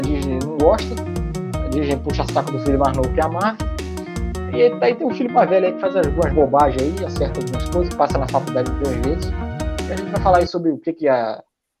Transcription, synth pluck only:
\new Staff \with { instrumentName = "Synth pluck" } { \time 4/4 \key ees \minor \tempo 4 = 160 ees8 ges8 bes8 ees'4 ees'8 bes8 ges8 | ees8 ges8 bes8 ees'4 ees'8 bes8 ges8 | ees8 ges8 bes8 ees'4 ees'8 bes8 ges8 | ees8 ges8 bes8 ees'4 ees'8 bes8 ges8 |
ees8 ges8 bes8 ees'4 ees'8 bes8 ges8 | ees8 ges8 bes8 ees'4 ees'8 bes8 ges8 | ees8 ges8 bes8 ees'4 ees'8 bes8 ges8 | }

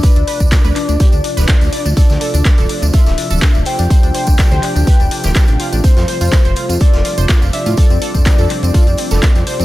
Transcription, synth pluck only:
\new Staff \with { instrumentName = "Synth pluck" } { \time 4/4 \key d \minor \tempo 4 = 124 b'16 d'16 b'16 d'16 d'16 b'16 d'16 d'16 g'16 d'16 d'16 b'16 d'16 d'16 d''16 d'16 | a'16 d'16 a'16 d'16 d'16 a'16 d'16 d'16 f'16 d'16 d'16 a'16 d'16 d'16 c''16 d'16 | c''16 d'16 c''16 d'16 d'16 c''16 d'16 d'16 b'16 d'16 d'16 g'16 d'16 d'16 f'16 d'16 | c''16 f'16 c''16 f'16 r16 c''16 f'16 f'16 a'16 f'16 f'16 c''16 f'16 f'16 e''16 f'16 |
a'16 c'16 a'16 c'16 c'16 a'16 c'16 c'16 f'16 c'16 c'16 a'16 c'16 c'16 c''16 c'16 | }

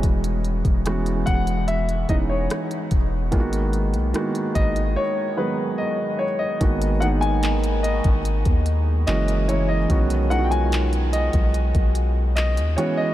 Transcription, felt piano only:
\new Staff \with { instrumentName = "Felt piano" } { \time 4/4 \key gis \minor \tempo 4 = 73 <e gis b cis' fis'>8 r8 <e gis b cis' fis'>4 r8 <e gis b cis' dis'>4 r8 | <dis gis ais b eis' fis'>8 r8 <dis gis ais b fis'>4 r8 <dis fis gis b gis'>4 r8 | <dis gis ais b fis'>8 <dis gis ais b dis'>4. r4 <e gis ais cis' fis'>8 <e gis ais cis' e'>8 | <dis gis b cis' fis'>8 <dis gis b cis' eis' fis'>4. r4. <e gis b cis' fis'>8 | }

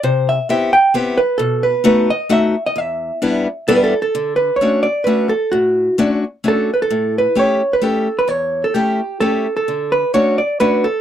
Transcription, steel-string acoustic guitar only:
\new Staff \with { instrumentName = "Steel-string acoustic guitar" } { \time 3/4 \key e \minor \tempo 4 = 130 c4 <b c' e' g'>8 r8 <b c' e' g'>8 r8 | b,4 <a b dis' fis'>8 r8 <a b dis' fis'>8 r8 | e,4 <g b d' e'>8 r8 <g b d' e'>8 r8 | \key d \major d4 <a cis' d' fis'>8 r8 <a cis' d' fis'>8 r8 |
a,4 <a cis' d' fis'>8 r8 <a cis' d' fis'>8 r8 | a,4 <a cis' e' g'>8 r8 <a cis' e' g'>8 r8 | e,4 <a cis' e' g'>8 r8 <a cis' e' g'>8 r8 | d4 <a cis' d' fis'>8 r8 <a cis' d' fis'>8 r8 | }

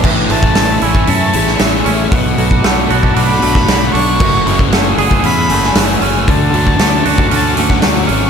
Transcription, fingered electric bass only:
\new Staff \with { instrumentName = "Fingered electric bass" } { \clef bass \time 4/4 \key a \major \tempo 4 = 116 a,,8 a,,8 a,,8 a,,8 fis,8 a,,8 a,,8 a,,8 | b,,8 b,,8 b,,8 b,,8 b,,8 b,,8 b,,8 b,,8 | fis,,8 fis,,8 fis,,8 fis,,8 e,8 fis,,8 fis,,8 fis,,8 | d,8 d,8 d,8 d,8 d,8 d,8 d,8 gis,,8 | }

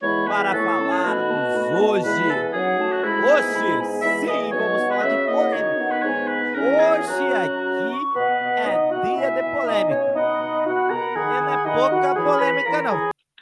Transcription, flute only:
\new Staff \with { instrumentName = "Flute" } { \time 2/4 \key e \major \tempo 4 = 120 b''8 gis''8 cis'''8 a''8 | b''8 a''8 b''8 a''8 | b''8 gis''8 fis''8 a''8 | b''8 gis''8 b''8 gis''8 |
\key b \major b''8 gis''8 dis''8 fis''8 | e''8 fis''8 dis''8 fis''8 | gis''4 gis''4 | ais''4 ais''8 cis'''8 |
fis''8 fis''8 fis''8 fis''8 | gis''8 gis''8 gis''8 gis''8 | b''8 b''8 b''8 b''8 | b''8 b''8 b''8 b''8 |
b''8 b''8 b''8 b''8 | }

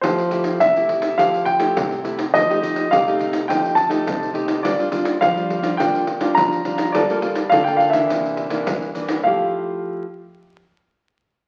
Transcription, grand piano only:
\new Staff \with { instrumentName = "Grand piano" } { \time 4/4 \key f \major \tempo 4 = 104 c''4 e''4 f''8 g''4 r8 | ees''4 f''4 g''8 a''4 r8 | d''4 f''4 g''4 bes''4 | d''4 f''16 g''16 f''16 e''4. r8. |
f''8 r2. r8 | }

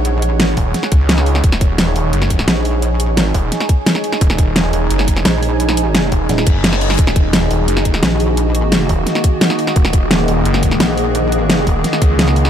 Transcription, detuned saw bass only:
\new Staff \with { instrumentName = "Detuned saw bass" } { \clef bass \time 4/4 \key ees \minor \tempo 4 = 173 r4. ees,,8 r8 des,4. | ees,,4. ees,,8 ges,,4 r4 | r4. ees,,8 r2 | ees,,4. ees,,8 ges,,4 r4 |
r4. ees,,8 r8 ges,,4. | ees,,4. ees,,8 ges,,4 r4 | r4. ees,,8 r2 | ees,,4. ees,,8 ges,,4 r4 |
r4. ees,,8 r8 des,4. | }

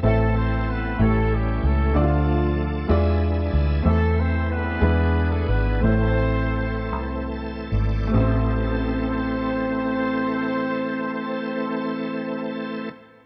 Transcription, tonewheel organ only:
\new Staff \with { instrumentName = "Tonewheel organ" } { \time 6/8 \key a \minor \tempo 4. = 58 << { r2. | r2. | r2. | r2 a''8 d''8 |
r2. | r2. | } \\ { <e a c' a'>4. <e a c' cis' g'>4. | <f a d' a'>4. <e d' gis' e''>4. | <e a c' e'>4. <e b d' gis'>4. | <e a c' a'>2. |
<e a c' a'>2.~ | <e a c' a'>2. | } >> }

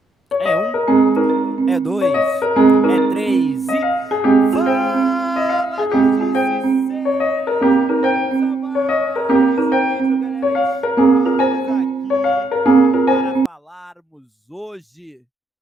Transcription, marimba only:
\new Staff \with { instrumentName = "Marimba" } { \time 3/4 \key des \lydian \tempo 4 = 107 r4. c'16 r16 ees'16 bes'16 r16 c'16 | r4. c'16 r16 ees'16 bes'16 r16 c'16 | r4 r16 aes'16 c'16 r16 f'16 c''16 r16 c'16 | r4 r16 aes'16 c'16 r16 f'16 c''16 r16 c'16 |
r4 r16 bes'16 c'16 r16 ees'16 c''16 r16 c'16 | r4 r16 bes'16 c'16 r16 ees'16 c''16 r16 c'16 | r4 r16 bes'16 c'16 r16 f'16 c''16 r16 c'16 | r4 r16 bes'16 c'16 r16 f'16 c''16 r16 c'16 | }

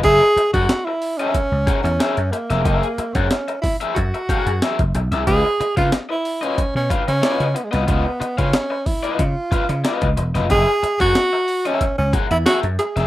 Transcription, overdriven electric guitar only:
\new Staff \with { instrumentName = "Overdriven electric guitar" } { \time 4/4 \key ges \major \tempo 4 = 92 <aes' bes' fes''>16 r8 <aes' bes' ges''>16 r8. <aes' bes' fes''>16 r8 <aes' bes' ges''>16 r16 <aes' bes' fes''>16 r8 <aes' bes' fes''>16 | <aes' bes' fes''>16 r8 <aes' bes' ges''>16 r8. <aes' bes' fes''>16 r8 <aes' bes' ges''>16 r16 <aes' bes' fes''>16 r8 <aes' bes' fes''>16 | <f' ces'' ees''>16 r8 <f' ces'' f''>16 r8. <f' ces'' ees''>16 r8 <f' ces'' f''>16 r16 <f' ces'' ees''>16 r8 <f' ces'' ees''>16 | <f' ces'' ees''>16 r8 <f' ces'' f''>16 r8. <f' ces'' ees''>16 r8 <f' ces'' f''>16 r16 <f' ces'' ees''>16 r8 <f' ces'' ees''>16 |
<aes' bes' fes''>16 r8 <aes' bes' ges''>16 r8. <aes' bes' fes''>16 r8 <aes' bes' ges''>16 r16 <aes' bes' fes''>16 r8 <aes' bes' fes''>16 | }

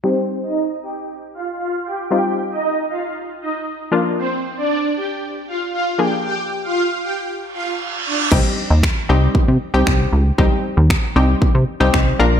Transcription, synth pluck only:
\new Staff \with { instrumentName = "Synth pluck" } { \time 4/4 \key c \minor \tempo 4 = 116 <g c' ees' g'>1 | <g c' ees' f'>2.~ <g c' ees' f'>8 <f bes d' f'>8~ | <f bes d' f'>2.~ <f bes d' f'>8 <f bes d' aes'>8~ | <f bes d' aes'>2.~ <f bes d' aes'>8 r8 |
<g c' ees' g'>4~ <g c' ees' g'>16 r16 <g c' ees' g'>4 r16 <g c' ees' g'>4 r16 | <g c' ees' g'>4~ <g c' ees' g'>16 r16 <g c' ees' g'>4 r16 <g c' ees' g'>8. <bes d' f' bes'>8 | }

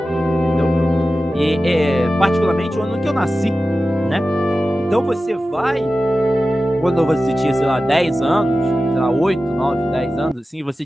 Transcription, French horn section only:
\new Staff \with { instrumentName = "French horn section" } { \time 6/8 \key c \major \tempo 4. = 47 g'4. a'4. | g'4 e'8 f'4. | a'4. g'4. | e'4. f'4 e'8 | }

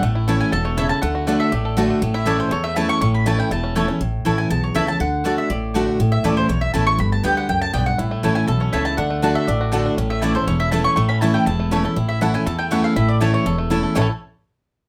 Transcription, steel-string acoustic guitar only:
\new Staff \with { instrumentName = "Steel-string acoustic guitar" } { \time 4/4 \key a \mixolydian \tempo 4 = 241 << { r4 <e a cis' e'>4 r2 | r4 <d a d' fis'>4 r4 <d a d' fis'>4 | r4 <e a cis' e'>4 r4 <e a cis' e'>4 | r4 <e a cis' e'>4 r4 <e a cis' e'>8 <cis' e'>8 |
r4 <e a cis' e'>4 r4 <e a cis' e'>8 <cis' e'>8 | r4 <d a d' fis'>4 r4 <d a d' fis'>4 | r4 <e a cis' e'>4 r4 <e a cis' e'>4 | r4 <d g b g'>4 r2 |
r4 <e a cis' e'>4 r2 | r4 <d a d' fis'>4 r4 <d a d' fis'>4 | r4 <e a cis' e'>8 <cis' e'>8 r4 <e a cis' e'>4 | r4 <e a cis' e'>4 r4 <e a cis' e'>8 <cis' e'>8 |
r4 <e a cis' e'>8 <cis' e'>8 r4 <e a cis' e'>4 | r4 <e a cis' e'>4 r4 <e a cis' e'>4 | <a, e a cis' e'>8 r2. r8 | } \\ { a,2 b,4 cis4 | d2 a,2 | a,2 e,2 | a,2 e,2 |
a,2 e,2 | d2 a,2 | a,2 e,2 | g,2 fis,4 g,4 |
a,2 b,4 cis4 | d2 a,2 | a,2 e,2 | a,2 e,2 |
a,2 e,2 | a,2 e,2 | r1 | } >> }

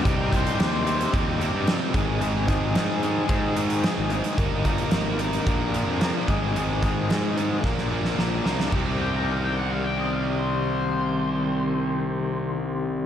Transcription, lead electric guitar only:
\new Staff \with { instrumentName = "Lead electric guitar" } { \time 4/4 \key c \minor \tempo 4 = 110 g'16 bes'16 c''8 c''4 r2 | r1 | r1 | r1 |
r8 g''16 bes''16 f''16 g''16 fis''16 f''16 g''16 ees''16 f''16 ees''16 c''4~ | c''1 | }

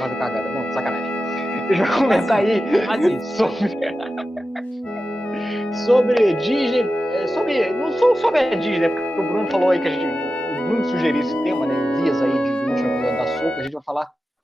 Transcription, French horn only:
\new Staff \with { instrumentName = "French horn" } { \time 12/8 \key e \major \tempo 4. = 53 gis1~ gis8 cis'8 b4 | gis4. gis'4. fis'4. e'4 dis'8 | cis'4 r8 b4 dis'8 cis'4. b8 r4 | }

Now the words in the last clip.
fazer cagada. Não, sacanagem. Deixa eu comentar aí sobre, sobre Disney, é, sobre, não só sobre a Disney, porque o Bruno falou aí que a gente, o Bruno sugeriu esse tema, né, em dias aí de, do último episódio da Soca, a gente vai falar